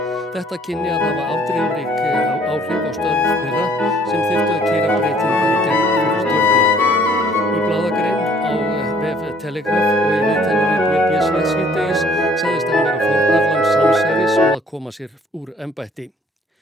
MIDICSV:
0, 0, Header, 1, 6, 480
1, 0, Start_track
1, 0, Key_signature, 4, "major"
1, 0, Tempo, 577478
1, 592, Time_signature, 2, 2, 24, 8
1, 1065, Tempo, 559180
1, 2985, Tempo, 545455
1, 6345, Tempo, 574163
1, 9225, Tempo, 550459
1, 12509, End_track
2, 0, Start_track
2, 0, Title_t, "Flute"
2, 0, Program_c, 0, 73
2, 114, Note_on_c, 0, 85, 58
2, 168, Note_off_c, 0, 85, 0
2, 357, Note_on_c, 0, 83, 57
2, 590, Note_off_c, 0, 83, 0
2, 596, Note_on_c, 0, 80, 98
2, 1063, Note_on_c, 0, 81, 85
2, 1075, Note_off_c, 0, 80, 0
2, 1315, Note_on_c, 0, 80, 78
2, 1328, Note_off_c, 0, 81, 0
2, 1415, Note_off_c, 0, 80, 0
2, 1420, Note_on_c, 0, 76, 78
2, 1471, Note_off_c, 0, 76, 0
2, 1545, Note_on_c, 0, 78, 103
2, 2018, Note_off_c, 0, 78, 0
2, 2029, Note_on_c, 0, 75, 83
2, 2498, Note_off_c, 0, 75, 0
2, 2513, Note_on_c, 0, 80, 112
2, 2974, Note_off_c, 0, 80, 0
2, 2980, Note_on_c, 0, 83, 91
2, 3223, Note_on_c, 0, 81, 100
2, 3237, Note_off_c, 0, 83, 0
2, 3467, Note_off_c, 0, 81, 0
2, 3478, Note_on_c, 0, 80, 110
2, 3949, Note_on_c, 0, 76, 105
2, 3962, Note_off_c, 0, 80, 0
2, 4182, Note_off_c, 0, 76, 0
2, 4187, Note_on_c, 0, 78, 110
2, 4240, Note_off_c, 0, 78, 0
2, 4308, Note_on_c, 0, 80, 102
2, 4361, Note_off_c, 0, 80, 0
2, 4428, Note_on_c, 0, 81, 126
2, 4906, Note_on_c, 0, 83, 108
2, 4919, Note_off_c, 0, 81, 0
2, 5141, Note_on_c, 0, 81, 105
2, 5154, Note_off_c, 0, 83, 0
2, 5378, Note_off_c, 0, 81, 0
2, 5387, Note_on_c, 0, 83, 127
2, 5849, Note_off_c, 0, 83, 0
2, 5854, Note_on_c, 0, 85, 117
2, 6104, Note_on_c, 0, 83, 108
2, 6117, Note_off_c, 0, 85, 0
2, 6329, Note_off_c, 0, 83, 0
2, 6334, Note_on_c, 0, 85, 113
2, 6389, Note_off_c, 0, 85, 0
2, 6576, Note_on_c, 0, 83, 83
2, 6630, Note_off_c, 0, 83, 0
2, 6817, Note_on_c, 0, 80, 96
2, 7054, Note_on_c, 0, 78, 80
2, 7066, Note_off_c, 0, 80, 0
2, 7300, Note_on_c, 0, 76, 85
2, 7312, Note_off_c, 0, 78, 0
2, 7796, Note_off_c, 0, 76, 0
2, 8284, Note_on_c, 0, 80, 103
2, 8723, Note_off_c, 0, 80, 0
2, 8750, Note_on_c, 0, 81, 87
2, 8800, Note_off_c, 0, 81, 0
2, 8860, Note_on_c, 0, 78, 74
2, 8910, Note_off_c, 0, 78, 0
2, 8986, Note_on_c, 0, 80, 93
2, 9213, Note_on_c, 0, 78, 102
2, 9226, Note_off_c, 0, 80, 0
2, 9572, Note_off_c, 0, 78, 0
2, 9577, Note_on_c, 0, 76, 78
2, 9695, Note_off_c, 0, 76, 0
2, 9700, Note_on_c, 0, 75, 91
2, 10056, Note_off_c, 0, 75, 0
2, 10061, Note_on_c, 0, 78, 86
2, 10186, Note_off_c, 0, 78, 0
2, 10426, Note_on_c, 0, 68, 77
2, 10542, Note_off_c, 0, 68, 0
2, 10913, Note_on_c, 0, 68, 81
2, 11025, Note_off_c, 0, 68, 0
2, 11396, Note_on_c, 0, 68, 89
2, 11507, Note_off_c, 0, 68, 0
2, 11866, Note_on_c, 0, 68, 94
2, 11980, Note_off_c, 0, 68, 0
2, 12353, Note_on_c, 0, 66, 93
2, 12461, Note_off_c, 0, 66, 0
2, 12509, End_track
3, 0, Start_track
3, 0, Title_t, "Oboe"
3, 0, Program_c, 1, 68
3, 0, Note_on_c, 1, 66, 61
3, 335, Note_off_c, 1, 66, 0
3, 837, Note_on_c, 1, 71, 64
3, 917, Note_off_c, 1, 71, 0
3, 1321, Note_on_c, 1, 71, 66
3, 1399, Note_off_c, 1, 71, 0
3, 1800, Note_on_c, 1, 71, 71
3, 1880, Note_off_c, 1, 71, 0
3, 2283, Note_on_c, 1, 71, 79
3, 2361, Note_off_c, 1, 71, 0
3, 2745, Note_on_c, 1, 71, 73
3, 2829, Note_off_c, 1, 71, 0
3, 3223, Note_on_c, 1, 71, 81
3, 3309, Note_off_c, 1, 71, 0
3, 3714, Note_on_c, 1, 71, 81
3, 3796, Note_off_c, 1, 71, 0
3, 4183, Note_on_c, 1, 71, 86
3, 4268, Note_off_c, 1, 71, 0
3, 4424, Note_on_c, 1, 76, 74
3, 4551, Note_on_c, 1, 73, 69
3, 4564, Note_off_c, 1, 76, 0
3, 4657, Note_on_c, 1, 76, 71
3, 4670, Note_off_c, 1, 73, 0
3, 4782, Note_on_c, 1, 73, 73
3, 4795, Note_off_c, 1, 76, 0
3, 4900, Note_off_c, 1, 73, 0
3, 4904, Note_on_c, 1, 69, 72
3, 5024, Note_on_c, 1, 71, 68
3, 5037, Note_off_c, 1, 69, 0
3, 5146, Note_on_c, 1, 69, 78
3, 5159, Note_off_c, 1, 71, 0
3, 5259, Note_on_c, 1, 71, 62
3, 5272, Note_off_c, 1, 69, 0
3, 5377, Note_off_c, 1, 71, 0
3, 5386, Note_on_c, 1, 68, 76
3, 5499, Note_on_c, 1, 71, 70
3, 5512, Note_off_c, 1, 68, 0
3, 5624, Note_on_c, 1, 68, 68
3, 5637, Note_off_c, 1, 71, 0
3, 5740, Note_on_c, 1, 71, 67
3, 5753, Note_off_c, 1, 68, 0
3, 5854, Note_off_c, 1, 71, 0
3, 5859, Note_on_c, 1, 69, 71
3, 5989, Note_on_c, 1, 71, 65
3, 6003, Note_off_c, 1, 69, 0
3, 6118, Note_on_c, 1, 69, 72
3, 6131, Note_off_c, 1, 71, 0
3, 6233, Note_on_c, 1, 71, 65
3, 6246, Note_off_c, 1, 69, 0
3, 6350, Note_off_c, 1, 71, 0
3, 6368, Note_on_c, 1, 71, 75
3, 6797, Note_off_c, 1, 71, 0
3, 6829, Note_on_c, 1, 71, 74
3, 7300, Note_off_c, 1, 71, 0
3, 7316, Note_on_c, 1, 71, 61
3, 8034, Note_off_c, 1, 71, 0
3, 8287, Note_on_c, 1, 80, 99
3, 8724, Note_off_c, 1, 80, 0
3, 8759, Note_on_c, 1, 81, 110
3, 8869, Note_off_c, 1, 81, 0
3, 8874, Note_on_c, 1, 78, 96
3, 8984, Note_on_c, 1, 80, 106
3, 8997, Note_off_c, 1, 78, 0
3, 9222, Note_on_c, 1, 78, 97
3, 9235, Note_off_c, 1, 80, 0
3, 9595, Note_on_c, 1, 76, 101
3, 9608, Note_off_c, 1, 78, 0
3, 9709, Note_on_c, 1, 75, 101
3, 9722, Note_off_c, 1, 76, 0
3, 10071, Note_off_c, 1, 75, 0
3, 10077, Note_on_c, 1, 78, 91
3, 10130, Note_off_c, 1, 78, 0
3, 10195, Note_on_c, 1, 80, 109
3, 10666, Note_off_c, 1, 80, 0
3, 10675, Note_on_c, 1, 83, 108
3, 10783, Note_off_c, 1, 83, 0
3, 10916, Note_on_c, 1, 81, 120
3, 10970, Note_off_c, 1, 81, 0
3, 11031, Note_on_c, 1, 78, 103
3, 11086, Note_off_c, 1, 78, 0
3, 11153, Note_on_c, 1, 80, 116
3, 11624, Note_off_c, 1, 80, 0
3, 11635, Note_on_c, 1, 76, 116
3, 11997, Note_on_c, 1, 80, 115
3, 12010, Note_off_c, 1, 76, 0
3, 12105, Note_on_c, 1, 81, 121
3, 12118, Note_off_c, 1, 80, 0
3, 12509, Note_off_c, 1, 81, 0
3, 12509, End_track
4, 0, Start_track
4, 0, Title_t, "Clarinet"
4, 0, Program_c, 2, 71
4, 0, Note_on_c, 2, 75, 82
4, 94, Note_off_c, 2, 75, 0
4, 829, Note_on_c, 2, 64, 71
4, 911, Note_off_c, 2, 64, 0
4, 1317, Note_on_c, 2, 64, 69
4, 1397, Note_off_c, 2, 64, 0
4, 1791, Note_on_c, 2, 63, 69
4, 1874, Note_off_c, 2, 63, 0
4, 2272, Note_on_c, 2, 63, 73
4, 2354, Note_off_c, 2, 63, 0
4, 2755, Note_on_c, 2, 64, 78
4, 2835, Note_off_c, 2, 64, 0
4, 3230, Note_on_c, 2, 64, 77
4, 3314, Note_off_c, 2, 64, 0
4, 3716, Note_on_c, 2, 64, 78
4, 3798, Note_off_c, 2, 64, 0
4, 4190, Note_on_c, 2, 64, 81
4, 4273, Note_off_c, 2, 64, 0
4, 4431, Note_on_c, 2, 64, 76
4, 4548, Note_on_c, 2, 66, 71
4, 4561, Note_off_c, 2, 64, 0
4, 4666, Note_on_c, 2, 64, 71
4, 4679, Note_off_c, 2, 66, 0
4, 4778, Note_on_c, 2, 66, 70
4, 4791, Note_off_c, 2, 64, 0
4, 4896, Note_off_c, 2, 66, 0
4, 4901, Note_on_c, 2, 63, 72
4, 5017, Note_on_c, 2, 66, 76
4, 5030, Note_off_c, 2, 63, 0
4, 5137, Note_on_c, 2, 63, 74
4, 5150, Note_off_c, 2, 66, 0
4, 5249, Note_on_c, 2, 66, 69
4, 5263, Note_off_c, 2, 63, 0
4, 5373, Note_off_c, 2, 66, 0
4, 5377, Note_on_c, 2, 64, 84
4, 5496, Note_on_c, 2, 68, 76
4, 5509, Note_off_c, 2, 64, 0
4, 5612, Note_on_c, 2, 64, 74
4, 5625, Note_off_c, 2, 68, 0
4, 5743, Note_on_c, 2, 68, 68
4, 5756, Note_off_c, 2, 64, 0
4, 5852, Note_off_c, 2, 68, 0
4, 5857, Note_on_c, 2, 63, 71
4, 5976, Note_on_c, 2, 66, 71
4, 5989, Note_off_c, 2, 63, 0
4, 6097, Note_on_c, 2, 63, 65
4, 6110, Note_off_c, 2, 66, 0
4, 6218, Note_on_c, 2, 66, 66
4, 6231, Note_off_c, 2, 63, 0
4, 6327, Note_off_c, 2, 66, 0
4, 6332, Note_on_c, 2, 64, 81
4, 6816, Note_on_c, 2, 63, 65
4, 6829, Note_off_c, 2, 64, 0
4, 7300, Note_on_c, 2, 64, 66
4, 7312, Note_off_c, 2, 63, 0
4, 8041, Note_off_c, 2, 64, 0
4, 8284, Note_on_c, 2, 71, 92
4, 8723, Note_off_c, 2, 71, 0
4, 8747, Note_on_c, 2, 73, 89
4, 9712, Note_on_c, 2, 71, 87
4, 9726, Note_off_c, 2, 73, 0
4, 10193, Note_off_c, 2, 71, 0
4, 10198, Note_on_c, 2, 73, 95
4, 10306, Note_off_c, 2, 73, 0
4, 10445, Note_on_c, 2, 71, 86
4, 10675, Note_off_c, 2, 71, 0
4, 10687, Note_on_c, 2, 68, 83
4, 11151, Note_off_c, 2, 68, 0
4, 11159, Note_on_c, 2, 73, 116
4, 11646, Note_on_c, 2, 71, 88
4, 11659, Note_off_c, 2, 73, 0
4, 12123, Note_on_c, 2, 69, 107
4, 12136, Note_off_c, 2, 71, 0
4, 12353, Note_off_c, 2, 69, 0
4, 12358, Note_on_c, 2, 73, 108
4, 12462, Note_off_c, 2, 73, 0
4, 12509, End_track
5, 0, Start_track
5, 0, Title_t, "French horn"
5, 0, Program_c, 3, 60
5, 0, Note_on_c, 3, 66, 72
5, 355, Note_off_c, 3, 66, 0
5, 841, Note_on_c, 3, 56, 67
5, 919, Note_off_c, 3, 56, 0
5, 1315, Note_on_c, 3, 56, 70
5, 1396, Note_off_c, 3, 56, 0
5, 1790, Note_on_c, 3, 57, 67
5, 1873, Note_off_c, 3, 57, 0
5, 2276, Note_on_c, 3, 57, 72
5, 2357, Note_off_c, 3, 57, 0
5, 2750, Note_on_c, 3, 56, 77
5, 2832, Note_off_c, 3, 56, 0
5, 3234, Note_on_c, 3, 56, 80
5, 3316, Note_off_c, 3, 56, 0
5, 3714, Note_on_c, 3, 56, 86
5, 3796, Note_off_c, 3, 56, 0
5, 4192, Note_on_c, 3, 56, 87
5, 4274, Note_off_c, 3, 56, 0
5, 4432, Note_on_c, 3, 52, 82
5, 4555, Note_on_c, 3, 54, 71
5, 4568, Note_off_c, 3, 52, 0
5, 4675, Note_on_c, 3, 52, 71
5, 4688, Note_off_c, 3, 54, 0
5, 4787, Note_on_c, 3, 54, 66
5, 4800, Note_off_c, 3, 52, 0
5, 4897, Note_off_c, 3, 54, 0
5, 4902, Note_on_c, 3, 51, 74
5, 5024, Note_on_c, 3, 54, 67
5, 5038, Note_off_c, 3, 51, 0
5, 5144, Note_on_c, 3, 51, 74
5, 5157, Note_off_c, 3, 54, 0
5, 5264, Note_on_c, 3, 54, 69
5, 5277, Note_off_c, 3, 51, 0
5, 5380, Note_off_c, 3, 54, 0
5, 5385, Note_on_c, 3, 59, 83
5, 5506, Note_on_c, 3, 56, 69
5, 5519, Note_off_c, 3, 59, 0
5, 5629, Note_on_c, 3, 59, 69
5, 5642, Note_off_c, 3, 56, 0
5, 5746, Note_on_c, 3, 56, 66
5, 5759, Note_off_c, 3, 59, 0
5, 5863, Note_off_c, 3, 56, 0
5, 5872, Note_on_c, 3, 59, 69
5, 5984, Note_on_c, 3, 57, 65
5, 5997, Note_off_c, 3, 59, 0
5, 6110, Note_on_c, 3, 59, 67
5, 6124, Note_off_c, 3, 57, 0
5, 6233, Note_on_c, 3, 57, 67
5, 6246, Note_off_c, 3, 59, 0
5, 6350, Note_off_c, 3, 57, 0
5, 6356, Note_on_c, 3, 56, 83
5, 6826, Note_on_c, 3, 57, 75
5, 6839, Note_off_c, 3, 56, 0
5, 7314, Note_on_c, 3, 56, 72
5, 7327, Note_off_c, 3, 57, 0
5, 8048, Note_off_c, 3, 56, 0
5, 8290, Note_on_c, 3, 56, 103
5, 8758, Note_on_c, 3, 57, 105
5, 8771, Note_off_c, 3, 56, 0
5, 8869, Note_off_c, 3, 57, 0
5, 8874, Note_on_c, 3, 54, 80
5, 8927, Note_off_c, 3, 54, 0
5, 8994, Note_on_c, 3, 56, 100
5, 9224, Note_on_c, 3, 54, 102
5, 9237, Note_off_c, 3, 56, 0
5, 9587, Note_off_c, 3, 54, 0
5, 9592, Note_on_c, 3, 52, 91
5, 9716, Note_on_c, 3, 51, 93
5, 9729, Note_off_c, 3, 52, 0
5, 10077, Note_on_c, 3, 54, 98
5, 10090, Note_off_c, 3, 51, 0
5, 10197, Note_off_c, 3, 54, 0
5, 10446, Note_on_c, 3, 64, 88
5, 10526, Note_off_c, 3, 64, 0
5, 10926, Note_on_c, 3, 64, 96
5, 11006, Note_off_c, 3, 64, 0
5, 11409, Note_on_c, 3, 64, 98
5, 11488, Note_off_c, 3, 64, 0
5, 11887, Note_on_c, 3, 64, 96
5, 11965, Note_off_c, 3, 64, 0
5, 12347, Note_on_c, 3, 64, 101
5, 12430, Note_off_c, 3, 64, 0
5, 12509, End_track
6, 0, Start_track
6, 0, Title_t, "Bassoon"
6, 0, Program_c, 4, 70
6, 0, Note_on_c, 4, 47, 60
6, 351, Note_off_c, 4, 47, 0
6, 598, Note_on_c, 4, 40, 74
6, 989, Note_off_c, 4, 40, 0
6, 1069, Note_on_c, 4, 47, 75
6, 1468, Note_off_c, 4, 47, 0
6, 1548, Note_on_c, 4, 47, 77
6, 1949, Note_off_c, 4, 47, 0
6, 2030, Note_on_c, 4, 42, 67
6, 2428, Note_off_c, 4, 42, 0
6, 2508, Note_on_c, 4, 40, 78
6, 2906, Note_off_c, 4, 40, 0
6, 2984, Note_on_c, 4, 47, 83
6, 3388, Note_off_c, 4, 47, 0
6, 3466, Note_on_c, 4, 44, 87
6, 3868, Note_off_c, 4, 44, 0
6, 3949, Note_on_c, 4, 44, 89
6, 4348, Note_off_c, 4, 44, 0
6, 4421, Note_on_c, 4, 45, 90
6, 5369, Note_on_c, 4, 44, 83
6, 5382, Note_off_c, 4, 45, 0
6, 5851, Note_on_c, 4, 42, 84
6, 5864, Note_off_c, 4, 44, 0
6, 6338, Note_off_c, 4, 42, 0
6, 6344, Note_on_c, 4, 44, 81
6, 6818, Note_on_c, 4, 47, 74
6, 6830, Note_off_c, 4, 44, 0
6, 7161, Note_off_c, 4, 47, 0
6, 7303, Note_on_c, 4, 40, 65
6, 8028, Note_off_c, 4, 40, 0
6, 8284, Note_on_c, 4, 44, 89
6, 8723, Note_off_c, 4, 44, 0
6, 8759, Note_on_c, 4, 45, 86
6, 8811, Note_off_c, 4, 45, 0
6, 8879, Note_on_c, 4, 42, 91
6, 8987, Note_off_c, 4, 42, 0
6, 8992, Note_on_c, 4, 44, 87
6, 9097, Note_off_c, 4, 44, 0
6, 9225, Note_on_c, 4, 42, 87
6, 9583, Note_off_c, 4, 42, 0
6, 9594, Note_on_c, 4, 40, 87
6, 9709, Note_off_c, 4, 40, 0
6, 9714, Note_on_c, 4, 39, 91
6, 10069, Note_off_c, 4, 39, 0
6, 10078, Note_on_c, 4, 42, 89
6, 10195, Note_off_c, 4, 42, 0
6, 10201, Note_on_c, 4, 40, 87
6, 10598, Note_off_c, 4, 40, 0
6, 10681, Note_on_c, 4, 47, 84
6, 11077, Note_off_c, 4, 47, 0
6, 11161, Note_on_c, 4, 44, 101
6, 11558, Note_off_c, 4, 44, 0
6, 11640, Note_on_c, 4, 44, 93
6, 12034, Note_off_c, 4, 44, 0
6, 12111, Note_on_c, 4, 45, 101
6, 12505, Note_off_c, 4, 45, 0
6, 12509, End_track
0, 0, End_of_file